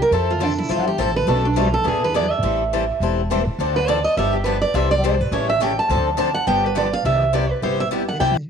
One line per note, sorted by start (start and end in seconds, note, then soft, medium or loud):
0.02 0.13 A#4 medium
0.11 0.58 F2 medium
0.11 0.31 F3 medium
0.11 0.32 C4 medium
0.11 0.32 E4 medium
0.11 0.29 A4 medium
0.11 0.32 A4 medium
0.31 0.43 F4 medium
0.41 0.51 F3 medium
0.41 0.51 C4 medium
0.41 0.58 D4 medium
0.41 0.52 E4 medium
0.41 0.52 A4 medium
0.58 0.71 E4 medium
0.70 0.94 G1 medium
0.70 0.89 F3 medium
0.70 0.89 C4 medium
0.70 0.89 E4 medium
0.70 0.87 F4 medium
0.70 0.89 A4 medium
0.88 1.00 G4 medium
0.98 1.23 A1 medium
0.98 1.09 F3 medium
0.98 1.09 C4 medium
0.98 1.09 E4 loud
0.98 1.10 A4 medium
0.98 1.16 A4 medium
1.16 1.28 B4 loud
1.27 1.74 B1 medium
1.27 1.46 B2 medium
1.27 1.46 F3 medium
1.27 1.47 A3 medium
1.27 1.47 D4 medium
1.27 1.47 A4 medium
1.27 1.45 A4 medium
1.27 1.47 B4 medium
1.45 1.57 D4 medium
1.56 1.67 B2 medium
1.56 1.67 F3 medium
1.56 1.67 A3 medium
1.56 1.67 D4 medium
1.56 1.73 F4 medium
1.56 1.67 A4 medium
1.56 1.67 B4 loud
1.74 1.86 A4 medium
1.85 2.31 E2 medium
1.85 2.05 E3 medium
1.85 2.05 B3 medium
1.85 2.05 D4 medium
1.85 2.06 G#4 medium
1.85 2.03 G#4 medium
1.85 2.06 B4 medium
2.04 2.15 B4 medium
2.15 2.25 E3 medium
2.15 2.26 B3 medium
2.15 2.26 D4 medium
2.15 2.26 G#4 medium
2.15 2.26 B4 loud
2.15 2.31 D5 medium
2.31 3.01 E5 medium
2.43 2.89 A1 medium
2.43 2.63 E3 medium
2.43 2.63 G3 medium
2.43 2.63 C4 medium
2.43 2.63 E4 medium
2.43 2.63 A4 medium
2.73 2.83 E3 medium
2.73 2.84 G3 medium
2.73 2.83 C4 medium
2.73 2.83 E4 medium
2.73 2.84 A4 medium
3.00 3.47 E1 medium
3.00 3.20 E3 medium
3.00 3.20 G3 medium
3.00 3.20 C4 medium
3.00 3.20 E4 medium
3.00 3.20 A4 medium
3.30 3.40 E3 medium
3.30 3.40 G3 medium
3.30 3.41 C4 medium
3.30 3.41 E4 loud
3.30 3.41 A4 medium
3.58 4.05 D2 medium
3.58 3.78 D3 medium
3.58 3.78 F3 medium
3.58 3.78 C4 medium
3.58 3.78 D4 medium
3.58 3.78 A4 medium
3.76 3.89 B4 medium
3.88 3.98 D3 medium
3.88 3.98 F3 medium
3.88 3.99 C4 medium
3.88 3.99 D4 medium
3.88 3.99 A4 loud
3.88 4.04 D5 medium
4.04 4.16 D#5 medium
4.17 4.63 G1 medium
4.17 4.36 D3 medium
4.17 4.36 F3 medium
4.17 4.36 B3 medium
4.17 4.36 D4 medium
4.17 4.37 G4 medium
4.17 4.33 E5 medium
4.33 4.45 G4 soft
4.44 4.57 D3 medium
4.44 4.57 F3 loud
4.44 4.57 B3 medium
4.44 4.57 D4 medium
4.44 4.61 B4 medium
4.48 4.57 G4 loud
4.62 4.75 D5 loud
4.74 5.20 C2 medium
4.74 4.94 C3 medium
4.74 4.94 E3 medium
4.74 4.94 G3 medium
4.74 4.94 C4 medium
4.74 4.94 E4 medium
4.74 4.94 A4 medium
4.74 4.91 E5 loud
4.91 5.03 D5 loud
5.03 5.14 C3 medium
5.03 5.14 E3 medium
5.03 5.14 G3 loud
5.03 5.14 C4 medium
5.03 5.14 E4 loud
5.03 5.14 A4 loud
5.03 5.21 C5 medium
5.21 5.32 B4 loud
5.31 5.78 A1 medium
5.31 5.51 C#3 medium
5.31 5.51 E3 medium
5.31 5.51 G3 medium
5.31 5.51 A3 medium
5.31 5.51 C#4 medium
5.31 5.51 E4 medium
5.31 5.51 G4 medium
5.31 5.51 A4 medium
5.31 5.49 C#5 medium
5.50 5.61 E5 loud
5.60 5.71 C#3 medium
5.60 5.72 E3 medium
5.60 5.72 G3 medium
5.60 5.71 A3 medium
5.60 5.72 C#4 loud
5.60 5.72 E4 medium
5.60 5.72 G4 medium
5.60 5.72 A4 loud
5.60 5.78 G5 medium
5.79 6.05 A5 loud
5.89 6.36 D2 loud
5.89 6.09 D3 medium
5.89 6.09 F3 medium
5.89 6.09 C4 medium
5.89 6.09 D4 medium
5.89 6.09 A4 medium
6.18 6.28 D3 medium
6.18 6.28 F3 loud
6.18 6.29 C4 medium
6.18 6.29 D4 loud
6.18 6.29 A4 loud
6.18 6.34 A5 loud
6.34 6.47 F#5 loud
6.47 6.93 G1 medium
6.47 6.66 D3 medium
6.47 6.66 F3 medium
6.47 6.66 B3 medium
6.47 6.67 D4 medium
6.47 6.67 G4 medium
6.47 6.64 G5 loud
6.66 6.77 B4 medium
6.76 6.86 D3 medium
6.76 6.87 F3 medium
6.76 6.87 B3 medium
6.76 6.87 D4 loud
6.76 6.87 G4 loud
6.76 6.93 D5 medium
6.93 7.05 F5 loud
7.04 7.51 C2 medium
7.04 7.24 C3 medium
7.04 7.24 G3 medium
7.04 7.24 B3 medium
7.04 7.24 E4 medium
7.04 7.24 G4 medium
7.04 7.32 E5 medium
7.34 7.44 C3 medium
7.34 7.44 G3 medium
7.34 7.45 B3 medium
7.34 7.45 E4 medium
7.34 7.45 G4 medium
7.34 7.50 D5 medium
7.50 7.63 B4 medium
7.62 8.09 G1 medium
7.62 7.82 C3 medium
7.62 7.82 G3 medium
7.62 7.82 B3 medium
7.62 7.82 E4 medium
7.62 7.83 G4 medium
7.62 7.79 C5 medium
7.80 7.88 E5 medium
7.91 8.02 C3 medium
7.91 8.02 G3 medium
7.91 8.02 B3 medium
7.91 8.03 E4 medium
7.91 8.03 G4 medium
8.08 8.20 F#5 medium
8.20 8.37 C2 medium
8.20 8.37 C3 medium
8.20 8.37 G3 medium
8.20 8.37 A#3 medium
8.20 8.37 E4 medium
8.20 8.37 G4 medium
8.20 8.37 G5 medium